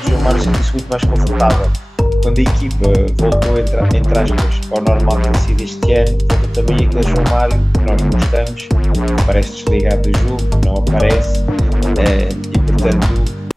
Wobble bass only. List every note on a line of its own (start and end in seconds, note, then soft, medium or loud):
0.07 0.42 G1 loud
0.44 0.53 A#1 loud
1.03 1.25 G1 loud
1.27 1.49 A#1 loud
3.19 3.30 G#1 loud
3.80 3.89 G2 loud
3.91 4.26 G1 loud
4.28 4.37 A#1 loud
4.87 5.09 G1 loud
5.11 5.33 A#1 loud
6.68 7.01 G1 loud
7.03 7.25 F1 loud
7.75 8.10 G1 loud
8.12 8.21 A#1 loud
8.71 8.93 G1 loud
8.95 9.17 A#1 loud
10.87 10.98 G#1 loud
11.48 11.57 G2 loud
11.59 11.94 G1 loud
11.96 12.05 A#1 loud
12.55 12.77 G1 loud
12.79 13.01 A#1 loud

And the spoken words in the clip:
o João Mário sentiu-se muito mais confortável. Quando a equipa voltou, entre, entre aspas, ao normal que tem sido este ano, voltou também aquele João Mário que nós não gostamos, que parece desligado do jogo, que não aparece, uh, e, portanto,